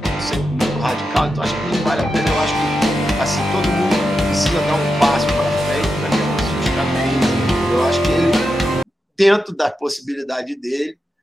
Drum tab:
CC |----------------|x---------------|----------------|----------------|
HH |x-x-x-x---------|--o-o-o-o-o-o-o-|o-o-o-o-o-o-o-o-|o-o-o-o-o-o-o-o-|
SD |----o-----o-oo-o|----o-------o---|----o-------o---|----o-------o---|
T1 |--------o-------|----------------|----------------|----------------|
FT |--------------o-|----------------|----------------|----------------|
BD |o-o-----o-------|o-----o---o---o-|o-----o---o---o-|o-----o---o---o-|